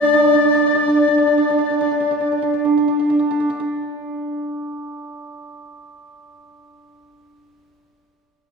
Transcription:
Already playing: guzheng D3 A3 D4, dizi D5, xiao D5
0.02 hammered dulcimer D4
0.14 hammered dulcimer D4
0.24 hammered dulcimer D4
0.35 hammered dulcimer D4
0.45 hammered dulcimer D4
0.55 hammered dulcimer D4
0.66 hammered dulcimer D4
0.75 hammered dulcimer D4
0.88 hammered dulcimer D4
0.98 hammered dulcimer D4
1.08 hammered dulcimer D4
1.18 hammered dulcimer D4
1.27 hammered dulcimer D4
1.38 hammered dulcimer D4
1.50 hammered dulcimer D4
1.59 hammered dulcimer D4
1.70 hammered dulcimer D4
1.81 hammered dulcimer D4
1.91 hammered dulcimer D4
2.00 hammered dulcimer D4
2.11 hammered dulcimer D4
2.20 hammered dulcimer D4
2.32 hammered dulcimer D4
2.42 hammered dulcimer D4
2.54 hammered dulcimer D4
2.65 hammered dulcimer D4
2.77 hammered dulcimer D4
2.88 hammered dulcimer D4
3.00 hammered dulcimer D4
3.10 hammered dulcimer D4
3.19 hammered dulcimer D4
3.31 hammered dulcimer D4
3.40 hammered dulcimer D4
3.50 hammered dulcimer D4
3.60 hammered dulcimer D4

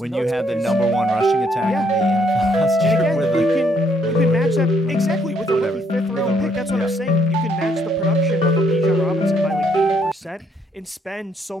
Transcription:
0.14 ocarina B4 C#5
0.40 ocarina C#5
0.66 balafon G3, ocarina D5
0.82 balafon D5
0.93 ocarina F#5
1.08 balafon E5
1.20 balafon G4, ocarina G5
1.47 ocarina A5
1.62 balafon G3
1.73 ocarina G5
1.89 balafon C#5
1.99 balafon G3, ocarina F#5
2.28 balafon D5
2.43 balafon G3
2.54 balafon B4, ocarina E5
2.81 balafon E3
2.95 balafon B4
3.06 ocarina D5
3.23 balafon B4
3.34 balafon E4
3.49 balafon B4
3.76 balafon E3
3.87 ocarina C#5
4.03 balafon A4
4.14 balafon E3, ocarina B4
4.42 balafon B4
4.57 balafon E3
4.68 balafon G4
4.94 balafon G3
5.10 balafon D5
5.36 balafon E5
5.48 balafon G4
5.63 balafon D5
5.90 balafon G3
6.16 balafon C#5
6.28 balafon G3
6.54 balafon D5
6.69 balafon G3
6.81 balafon B4
7.08 balafon E3
7.34 balafon A5
7.50 balafon G5
7.61 balafon E4 E5
7.76 balafon D5
7.88 balafon C#5
8.03 balafon E3 D5
8.15 balafon C#5
8.29 balafon B4
8.42 balafon E3 A4
8.56 balafon G4
8.68 balafon A4, ocarina B4
8.83 balafon E3 G4
8.95 balafon F#4, ocarina C#5
9.09 balafon E4
9.21 balafon G3, ocarina D5
9.36 balafon D5
9.49 ocarina F#5 G5
9.63 balafon E5
9.74 balafon G4, ocarina G5
9.90 balafon D5
10.02 ocarina A5

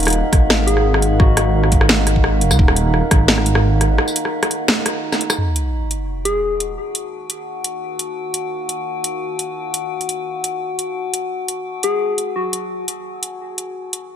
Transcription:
Already playing: detuned saw bass D#1, analog synth pad D#4 A#4 F5 F#5, synth drone D#4
0.00 closed hi-hat
0.03 closed hi-hat
0.05 cross-stick, closed hi-hat
0.08 closed hi-hat
0.10 closed hi-hat
0.13 closed hi-hat
0.32 detuned saw bass G#1, kick, cross-stick, closed hi-hat
0.50 cross-stick, snare
0.67 soft synth lead G#4, closed hi-hat
0.77 cross-stick
0.94 cross-stick
1.02 closed hi-hat
1.19 soft synth lead F#4, kick, cross-stick
1.37 cross-stick, closed hi-hat
1.64 cross-stick
1.72 detuned saw bass G#1, kick, closed hi-hat
1.81 cross-stick
1.89 snare
2.07 cross-stick, closed hi-hat
2.16 kick
2.24 cross-stick
2.41 detuned saw bass F1, closed hi-hat
2.51 detuned saw bass C#2, cross-stick, tambourine
2.59 detuned saw bass D#1, kick
2.68 cross-stick
2.76 closed hi-hat
2.94 cross-stick
3.11 detuned saw bass G#1, kick, cross-stick, closed hi-hat
3.28 snare
3.38 cross-stick
3.46 closed hi-hat
3.55 cross-stick
3.81 cross-stick, closed hi-hat
3.98 cross-stick
4.08 tambourine
4.16 closed hi-hat
4.25 cross-stick
4.43 cross-stick, closed hi-hat
4.51 closed hi-hat
4.68 cross-stick, snare
4.86 cross-stick, closed hi-hat
5.12 cross-stick, snare, tambourine
5.21 closed hi-hat
5.30 cross-stick, tambourine
5.38 analog synth pad D#4, synth drone F#4, sub drop
5.43 analog synth pad A#4
5.56 closed hi-hat
5.62 analog synth pad F#5
5.72 analog synth pad F5
5.91 closed hi-hat
6.25 soft synth lead G#4, closed hi-hat
6.60 closed hi-hat
6.95 closed hi-hat
7.30 closed hi-hat
7.64 closed hi-hat
7.99 closed hi-hat
8.34 closed hi-hat
8.69 closed hi-hat
9.04 closed hi-hat
9.39 closed hi-hat
9.74 closed hi-hat
10.01 closed hi-hat
10.09 closed hi-hat
10.44 closed hi-hat
10.79 closed hi-hat
11.14 closed hi-hat
11.48 closed hi-hat
11.83 soft synth lead G#4, closed hi-hat
12.11 analog synth pad G#5
12.18 closed hi-hat
12.36 soft synth lead F#4
12.53 closed hi-hat
12.88 closed hi-hat
13.23 closed hi-hat
13.58 closed hi-hat
13.93 closed hi-hat

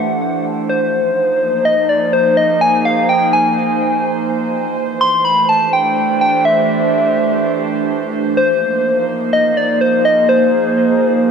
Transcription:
Already playing: ambient pad E3 A3 D4 G4 C5, soft synth lead F#5
0.69 ambient pad F3, soft synth lead C5
0.83 ambient pad D#4
1.15 ambient pad A#3
1.65 soft synth lead D#5
1.89 soft synth lead D5
2.13 soft synth lead C5
2.32 ambient pad G#4
2.37 soft synth lead D#5
2.61 soft synth lead G#5
2.85 soft synth lead F5
3.09 soft synth lead G5
3.33 soft synth lead G#5
4.53 ambient pad E3
4.99 ambient pad A3, soft synth lead C6
5.21 ambient pad G4
5.25 soft synth lead B5
5.45 ambient pad D4, soft synth lead A5
5.73 soft synth lead G5
6.21 soft synth lead G5
6.45 soft synth lead E5
8.37 ambient pad F3, soft synth lead C5
8.46 ambient pad A#3
8.50 ambient pad D#4
9.33 soft synth lead D#5
9.57 soft synth lead D5
9.75 ambient pad G#4
9.81 soft synth lead C5
10.05 soft synth lead D#5
10.29 soft synth lead C5

